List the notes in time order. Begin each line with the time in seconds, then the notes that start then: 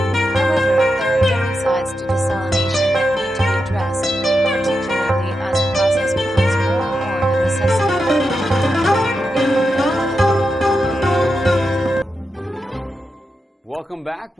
Already playing: C2 G2 C3 A4
0.07 G2
0.13 A#4, tabla te
0.35 C5, tabla na, tabla ge
0.56 C3 C5, tabla te
0.78 A#4, tabla na
1.01 C5
1.07 C3
1.21 A#4, tabla tin, tabla ge
1.43 C5
1.57 C2
1.66 tabla na
1.88 C5
2.09 G2 C5, tabla na, tabla ge
2.30 C5, tabla ge
2.52 E5, tabla tin, tabla ge
2.59 C3
2.74 D5
2.94 C5, tabla na
3.11 C3
3.17 A4
3.39 A#4, tabla na, tabla ge
3.60 C2, tabla te
3.70 tabla ge
3.80 C5, tabla na
4.03 E5
4.10 G2
4.24 D5, tabla tin
4.45 C5, tabla na
4.57 C3
4.66 A4, tabla tin
4.88 A#4, tabla na
5.08 C3, tabla na, tabla ge
5.31 C5, tabla te
5.53 E5, tabla na, tabla ge
5.60 C2
5.73 D5, tabla ge
5.95 C5, tabla te
6.05 G2, tabla te
6.16 A4, tabla ke
6.26 tabla te
6.36 G2 A#4 C5, tabla tin, tabla ge
6.50 C5
6.60 C5
6.79 C5, tabla na
6.86 C3
6.92 C5
7.01 C5, tabla na
7.22 C5, tabla na, tabla ge
7.34 C3 C5
7.43 C5, tabla ge
7.56 C5
7.63 tabla tin, tabla ge
7.68 A4
7.79 G4
7.85 C2 F4
8.00 E4
8.07 D4, tabla na
8.20 C4
8.30 A#3
8.35 G2
8.42 A3
8.50 A#3, tabla na, tabla ge
8.63 C4
8.72 E4, tabla te
8.82 C3 G4, tabla ge
8.92 A4, tabla na
9.04 A#4
9.14 C5
9.24 C5
9.35 C3 C4, tabla tin
9.44 C5
9.56 C5, tabla na
9.67 C5
9.77 E4, tabla tin
9.84 C2
9.88 C5
9.97 C5, tabla na
10.08 C5
10.18 G4, tabla na, tabla ge
10.27 C5
10.32 G2
10.39 C5
10.50 C5
10.61 G4, tabla te
10.71 C5, tabla te
10.80 C3 C5, tabla ke
10.91 C5, tabla te
11.02 F4, tabla na, tabla ge
11.13 C5
11.24 C5, tabla te
11.30 C3
11.35 C5
11.45 E4, tabla tin, tabla ge
11.56 C5
11.66 C5
11.78 C2 C5
11.86 C5, tabla te
11.97 tabla te